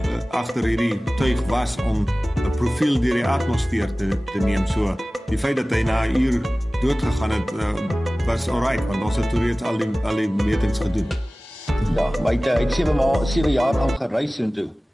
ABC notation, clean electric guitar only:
X:1
M:4/4
L:1/16
Q:"Swing 16ths" 1/4=103
K:A
V:1 name="Clean electric guitar"
A z B z2 c z B A2 z2 c z B A | A z B z2 c z B G2 z3 B z A | A z B z2 c z B A2 z2 c z B A | A z B z2 c z B G2 z3 B z A |
A z B z2 c z B A2 z6 | A z B z2 c z B G2 z3 B z A |]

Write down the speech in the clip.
agter hierdie tuig was om 'n profiel deur die atmosfeer te te neem. So die feit dat hy na 'n uur dood gegaan het uh, was alright want ons het toe reeds al die al die metings gedoen. Ja, maar hy het, hy het 7 maande 7 jaar lank gereis en toe